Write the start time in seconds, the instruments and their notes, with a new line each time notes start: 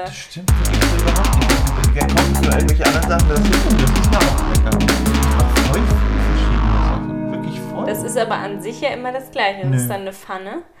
0.48 detuned saw bass G#1, kick, closed hi-hat
0.65 detuned saw bass G#1, closed hi-hat
0.74 snare
0.82 snare, closed hi-hat
0.99 closed hi-hat
1.08 snare
1.16 closed hi-hat
1.25 snare, closed hi-hat
1.33 kick, closed hi-hat
1.41 snare
1.48 detuned saw bass G1, snare, closed hi-hat
1.58 kick
1.67 closed hi-hat
1.71 detuned saw bass F#1
1.84 kick, closed hi-hat
2.01 wobble bass C#2, closed hi-hat
2.09 snare
2.18 wobble bass C#2, snare, closed hi-hat
2.35 open hi-hat
2.43 snare
2.52 closed hi-hat
2.60 closed hi-hat
2.69 kick, closed hi-hat
2.85 snare, closed hi-hat
2.94 kick, snare
3.02 wobble bass C#2, closed hi-hat
3.19 detuned saw bass F#1, synth drone C#3 F#3 A3 F#4, kick, closed hi-hat
3.36 detuned saw bass F#1, synth pluck G#3, closed hi-hat
3.45 snare
3.53 snare, closed hi-hat
3.70 synth pluck A3, closed hi-hat
3.79 snare
3.87 closed hi-hat
3.96 snare, closed hi-hat
4.04 synth pluck G#3, kick, closed hi-hat
4.13 snare
4.21 snare, closed hi-hat
4.30 kick
4.38 synth pluck D#4, closed hi-hat
4.55 synth drone E3 E4, kick, closed hi-hat
4.72 wobble bass A1, synth pluck G#3, closed hi-hat
4.80 snare
4.89 wobble bass B1, snare, closed hi-hat
5.06 detuned saw bass C#2, synth pluck A3, open hi-hat
5.14 snare
5.23 closed hi-hat
5.31 closed hi-hat
5.40 detuned saw bass B1, synth pluck B3, kick, closed hi-hat
5.57 synth pluck A3, snare, closed hi-hat
5.65 kick, snare
5.74 synth pluck G#3, closed hi-hat
5.91 detuned saw bass G#1, synth drone B2 D#3 G#3 D#4, synth pluck G#3, kick